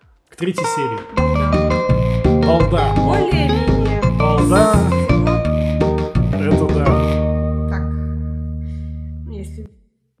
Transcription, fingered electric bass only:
0, 0, Header, 1, 2, 480
1, 0, Start_track
1, 0, Key_signature, -3, "major"
1, 0, Tempo, 355872
1, 1590, Time_signature, 4, 2, 24, 8
1, 13028, End_track
2, 0, Start_track
2, 0, Title_t, "Fingered electric bass"
2, 0, Program_c, 0, 33
2, 1590, Note_on_c, 0, 39, 85
2, 2360, Note_off_c, 0, 39, 0
2, 2554, Note_on_c, 0, 34, 92
2, 2938, Note_off_c, 0, 34, 0
2, 3028, Note_on_c, 0, 39, 87
2, 3415, Note_off_c, 0, 39, 0
2, 3514, Note_on_c, 0, 32, 92
2, 4282, Note_off_c, 0, 32, 0
2, 4476, Note_on_c, 0, 39, 91
2, 4859, Note_off_c, 0, 39, 0
2, 4955, Note_on_c, 0, 32, 89
2, 5338, Note_off_c, 0, 32, 0
2, 5438, Note_on_c, 0, 34, 89
2, 6204, Note_off_c, 0, 34, 0
2, 6388, Note_on_c, 0, 41, 95
2, 6774, Note_off_c, 0, 41, 0
2, 6868, Note_on_c, 0, 34, 87
2, 7253, Note_off_c, 0, 34, 0
2, 7345, Note_on_c, 0, 39, 86
2, 8115, Note_off_c, 0, 39, 0
2, 8296, Note_on_c, 0, 34, 96
2, 8494, Note_off_c, 0, 34, 0
2, 8548, Note_on_c, 0, 43, 81
2, 8765, Note_off_c, 0, 43, 0
2, 8781, Note_on_c, 0, 41, 75
2, 9000, Note_off_c, 0, 41, 0
2, 9024, Note_on_c, 0, 39, 83
2, 9242, Note_off_c, 0, 39, 0
2, 9265, Note_on_c, 0, 39, 84
2, 13028, Note_off_c, 0, 39, 0
2, 13028, End_track
0, 0, End_of_file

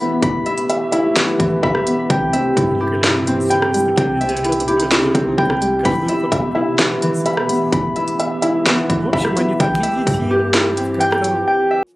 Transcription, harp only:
0, 0, Header, 1, 2, 480
1, 0, Start_track
1, 0, Key_signature, 1, "minor"
1, 0, Tempo, 468750
1, 230, Time_signature, 4, 2, 24, 8
1, 12114, End_track
2, 0, Start_track
2, 0, Title_t, "Harp"
2, 0, Program_c, 0, 46
2, 0, Note_on_c, 0, 52, 75
2, 0, Note_on_c, 0, 59, 77
2, 0, Note_on_c, 0, 64, 91
2, 0, Note_on_c, 0, 76, 88
2, 0, Note_on_c, 0, 83, 97
2, 232, Note_off_c, 0, 83, 0
2, 236, Note_on_c, 0, 83, 96
2, 320, Note_off_c, 0, 76, 0
2, 472, Note_on_c, 0, 76, 83
2, 945, Note_off_c, 0, 64, 0
2, 949, Note_on_c, 0, 64, 86
2, 1181, Note_off_c, 0, 59, 0
2, 1185, Note_on_c, 0, 59, 77
2, 1413, Note_off_c, 0, 52, 0
2, 1425, Note_on_c, 0, 52, 78
2, 1663, Note_off_c, 0, 83, 0
2, 1675, Note_on_c, 0, 83, 99
2, 2158, Note_on_c, 0, 79, 90
2, 2201, Note_off_c, 0, 52, 0
2, 2236, Note_off_c, 0, 76, 0
2, 2387, Note_on_c, 0, 76, 85
2, 2873, Note_on_c, 0, 67, 88
2, 3059, Note_off_c, 0, 83, 0
2, 3101, Note_off_c, 0, 64, 0
2, 3105, Note_on_c, 0, 64, 79
2, 3352, Note_on_c, 0, 60, 75
2, 3413, Note_off_c, 0, 59, 0
2, 3581, Note_off_c, 0, 79, 0
2, 3585, Note_on_c, 0, 79, 101
2, 4066, Note_off_c, 0, 79, 0
2, 4070, Note_on_c, 0, 79, 91
2, 4151, Note_off_c, 0, 76, 0
2, 4308, Note_on_c, 0, 76, 86
2, 4784, Note_off_c, 0, 67, 0
2, 4788, Note_on_c, 0, 67, 82
2, 5032, Note_off_c, 0, 64, 0
2, 5036, Note_on_c, 0, 64, 69
2, 5264, Note_off_c, 0, 60, 0
2, 5268, Note_on_c, 0, 60, 78
2, 5503, Note_off_c, 0, 79, 0
2, 5507, Note_on_c, 0, 79, 102
2, 5992, Note_on_c, 0, 83, 102
2, 6053, Note_off_c, 0, 60, 0
2, 6072, Note_off_c, 0, 76, 0
2, 6236, Note_on_c, 0, 76, 87
2, 6704, Note_off_c, 0, 64, 0
2, 6708, Note_on_c, 0, 64, 92
2, 6945, Note_on_c, 0, 59, 78
2, 7097, Note_off_c, 0, 79, 0
2, 7190, Note_on_c, 0, 52, 76
2, 7198, Note_off_c, 0, 67, 0
2, 7424, Note_off_c, 0, 83, 0
2, 7436, Note_on_c, 0, 83, 97
2, 7913, Note_off_c, 0, 83, 0
2, 7917, Note_on_c, 0, 83, 99
2, 8000, Note_off_c, 0, 76, 0
2, 8152, Note_on_c, 0, 76, 79
2, 8625, Note_off_c, 0, 64, 0
2, 8629, Note_on_c, 0, 64, 86
2, 8860, Note_off_c, 0, 59, 0
2, 8864, Note_on_c, 0, 59, 81
2, 9093, Note_off_c, 0, 52, 0
2, 9105, Note_on_c, 0, 52, 79
2, 9343, Note_off_c, 0, 83, 0
2, 9355, Note_on_c, 0, 83, 98
2, 9838, Note_on_c, 0, 79, 94
2, 9881, Note_off_c, 0, 52, 0
2, 9916, Note_off_c, 0, 76, 0
2, 10067, Note_on_c, 0, 76, 87
2, 10553, Note_on_c, 0, 67, 89
2, 10740, Note_off_c, 0, 83, 0
2, 10782, Note_off_c, 0, 64, 0
2, 10786, Note_on_c, 0, 64, 79
2, 11032, Note_on_c, 0, 60, 73
2, 11094, Note_off_c, 0, 59, 0
2, 11262, Note_off_c, 0, 79, 0
2, 11266, Note_on_c, 0, 79, 103
2, 11746, Note_off_c, 0, 79, 0
2, 11750, Note_on_c, 0, 79, 89
2, 11832, Note_off_c, 0, 76, 0
2, 11988, Note_on_c, 0, 76, 83
2, 12114, Note_off_c, 0, 60, 0
2, 12114, Note_off_c, 0, 64, 0
2, 12114, Note_off_c, 0, 67, 0
2, 12114, Note_off_c, 0, 76, 0
2, 12114, Note_off_c, 0, 79, 0
2, 12114, End_track
0, 0, End_of_file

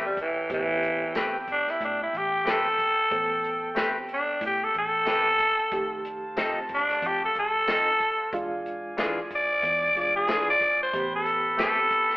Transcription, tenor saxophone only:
0, 0, Header, 1, 2, 480
1, 0, Start_track
1, 0, Tempo, 652174
1, 364, Time_signature, 4, 2, 24, 8
1, 8953, End_track
2, 0, Start_track
2, 0, Title_t, "Tenor saxophone"
2, 0, Program_c, 0, 66
2, 41, Note_on_c, 0, 55, 86
2, 130, Note_off_c, 0, 55, 0
2, 156, Note_on_c, 0, 52, 93
2, 373, Note_off_c, 0, 52, 0
2, 391, Note_on_c, 0, 52, 114
2, 844, Note_off_c, 0, 52, 0
2, 1119, Note_on_c, 0, 62, 103
2, 1252, Note_on_c, 0, 64, 88
2, 1263, Note_off_c, 0, 62, 0
2, 1337, Note_off_c, 0, 64, 0
2, 1360, Note_on_c, 0, 62, 91
2, 1466, Note_off_c, 0, 62, 0
2, 1492, Note_on_c, 0, 64, 87
2, 1601, Note_on_c, 0, 67, 95
2, 1612, Note_off_c, 0, 64, 0
2, 1817, Note_off_c, 0, 67, 0
2, 1844, Note_on_c, 0, 69, 102
2, 2759, Note_off_c, 0, 69, 0
2, 3042, Note_on_c, 0, 62, 97
2, 3259, Note_off_c, 0, 62, 0
2, 3282, Note_on_c, 0, 67, 86
2, 3413, Note_on_c, 0, 69, 84
2, 3424, Note_off_c, 0, 67, 0
2, 3499, Note_off_c, 0, 69, 0
2, 3520, Note_on_c, 0, 69, 112
2, 4437, Note_off_c, 0, 69, 0
2, 4964, Note_on_c, 0, 62, 103
2, 5202, Note_on_c, 0, 67, 97
2, 5213, Note_off_c, 0, 62, 0
2, 5309, Note_off_c, 0, 67, 0
2, 5336, Note_on_c, 0, 69, 90
2, 5422, Note_off_c, 0, 69, 0
2, 5440, Note_on_c, 0, 69, 104
2, 6124, Note_off_c, 0, 69, 0
2, 6883, Note_on_c, 0, 74, 103
2, 7332, Note_off_c, 0, 74, 0
2, 7362, Note_on_c, 0, 74, 93
2, 7468, Note_off_c, 0, 74, 0
2, 7477, Note_on_c, 0, 68, 96
2, 7701, Note_off_c, 0, 68, 0
2, 7727, Note_on_c, 0, 74, 100
2, 7946, Note_off_c, 0, 74, 0
2, 7970, Note_on_c, 0, 72, 89
2, 8187, Note_off_c, 0, 72, 0
2, 8209, Note_on_c, 0, 69, 90
2, 8532, Note_off_c, 0, 69, 0
2, 8555, Note_on_c, 0, 69, 103
2, 8953, Note_off_c, 0, 69, 0
2, 8953, End_track
0, 0, End_of_file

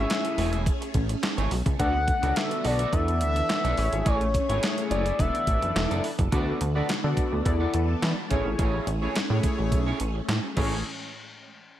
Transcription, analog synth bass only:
0, 0, Header, 1, 2, 480
1, 0, Start_track
1, 0, Key_signature, 3, "major"
1, 0, Tempo, 566038
1, 1522, Time_signature, 4, 2, 24, 8
1, 10004, End_track
2, 0, Start_track
2, 0, Title_t, "Analog synth bass"
2, 0, Program_c, 0, 38
2, 321, Note_on_c, 0, 28, 100
2, 594, Note_off_c, 0, 28, 0
2, 799, Note_on_c, 0, 33, 89
2, 979, Note_off_c, 0, 33, 0
2, 1168, Note_on_c, 0, 32, 96
2, 1253, Note_off_c, 0, 32, 0
2, 1281, Note_on_c, 0, 35, 90
2, 1376, Note_off_c, 0, 35, 0
2, 1407, Note_on_c, 0, 37, 94
2, 1491, Note_off_c, 0, 37, 0
2, 1521, Note_on_c, 0, 38, 111
2, 1794, Note_off_c, 0, 38, 0
2, 1888, Note_on_c, 0, 37, 100
2, 1973, Note_off_c, 0, 37, 0
2, 2242, Note_on_c, 0, 35, 86
2, 2420, Note_off_c, 0, 35, 0
2, 2482, Note_on_c, 0, 40, 113
2, 2723, Note_on_c, 0, 38, 91
2, 2736, Note_off_c, 0, 40, 0
2, 2901, Note_off_c, 0, 38, 0
2, 3089, Note_on_c, 0, 35, 100
2, 3173, Note_off_c, 0, 35, 0
2, 3202, Note_on_c, 0, 33, 94
2, 3297, Note_off_c, 0, 33, 0
2, 3328, Note_on_c, 0, 32, 92
2, 3412, Note_off_c, 0, 32, 0
2, 3442, Note_on_c, 0, 33, 113
2, 3715, Note_off_c, 0, 33, 0
2, 3809, Note_on_c, 0, 32, 99
2, 3893, Note_off_c, 0, 32, 0
2, 4161, Note_on_c, 0, 30, 98
2, 4340, Note_off_c, 0, 30, 0
2, 4403, Note_on_c, 0, 28, 100
2, 4497, Note_off_c, 0, 28, 0
2, 4638, Note_on_c, 0, 33, 93
2, 4734, Note_off_c, 0, 33, 0
2, 4769, Note_on_c, 0, 30, 87
2, 4853, Note_off_c, 0, 30, 0
2, 4881, Note_on_c, 0, 28, 88
2, 4976, Note_off_c, 0, 28, 0
2, 5010, Note_on_c, 0, 30, 87
2, 5094, Note_off_c, 0, 30, 0
2, 5246, Note_on_c, 0, 30, 89
2, 5331, Note_off_c, 0, 30, 0
2, 5362, Note_on_c, 0, 38, 114
2, 5540, Note_off_c, 0, 38, 0
2, 5603, Note_on_c, 0, 38, 107
2, 5781, Note_off_c, 0, 38, 0
2, 5844, Note_on_c, 0, 50, 42
2, 5895, Note_off_c, 0, 50, 0
2, 5969, Note_on_c, 0, 50, 100
2, 6053, Note_off_c, 0, 50, 0
2, 6210, Note_on_c, 0, 38, 95
2, 6294, Note_off_c, 0, 38, 0
2, 6321, Note_on_c, 0, 40, 110
2, 6500, Note_off_c, 0, 40, 0
2, 6564, Note_on_c, 0, 40, 96
2, 6741, Note_off_c, 0, 40, 0
2, 6802, Note_on_c, 0, 52, 97
2, 6897, Note_off_c, 0, 52, 0
2, 7045, Note_on_c, 0, 33, 100
2, 7138, Note_off_c, 0, 33, 0
2, 7170, Note_on_c, 0, 32, 88
2, 7253, Note_off_c, 0, 32, 0
2, 7283, Note_on_c, 0, 33, 114
2, 7461, Note_off_c, 0, 33, 0
2, 7519, Note_on_c, 0, 33, 109
2, 7698, Note_off_c, 0, 33, 0
2, 7761, Note_on_c, 0, 45, 47
2, 7812, Note_off_c, 0, 45, 0
2, 7885, Note_on_c, 0, 45, 97
2, 7971, Note_off_c, 0, 45, 0
2, 8127, Note_on_c, 0, 33, 86
2, 8241, Note_on_c, 0, 35, 97
2, 8253, Note_off_c, 0, 33, 0
2, 8420, Note_off_c, 0, 35, 0
2, 8480, Note_on_c, 0, 33, 97
2, 8659, Note_off_c, 0, 33, 0
2, 8720, Note_on_c, 0, 45, 88
2, 8815, Note_off_c, 0, 45, 0
2, 8962, Note_on_c, 0, 33, 102
2, 9185, Note_off_c, 0, 33, 0
2, 10004, End_track
0, 0, End_of_file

